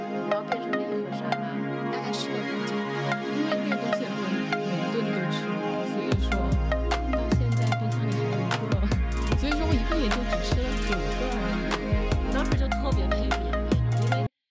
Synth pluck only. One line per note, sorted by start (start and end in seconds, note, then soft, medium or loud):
0.00 0.29 F5 medium
0.31 0.51 D#5 medium
0.52 0.71 F5 medium
0.73 1.29 D#5 medium
1.32 2.88 F5 loud
3.12 3.49 F5 medium
3.51 3.71 D#5 medium
3.72 3.91 F5 medium
3.93 4.49 D#5 medium
4.53 6.08 F5 loud
6.32 6.69 F5 medium
6.72 6.91 D#5 medium
6.92 7.11 F5 loud
7.13 7.69 D#5 medium
7.72 9.28 F5 loud
9.51 9.89 F5 medium
9.92 10.11 D#5 medium
10.12 10.31 F5 medium
10.33 10.89 D#5 medium
10.92 12.48 F5 loud
12.72 13.09 F5 medium
13.11 13.31 D#5 medium
13.32 13.51 F5 loud
13.53 14.09 D#5 medium
14.12 14.27 F5 loud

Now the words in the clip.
然后变成了一盒沙拉。大概吃了多久？因为那个东西也不能每一顿都吃嘛，所以说到现在冰箱里还有一个，所以说我一共也就只吃了九个而已。我当时就特别佩服杨边，你知道吗？因为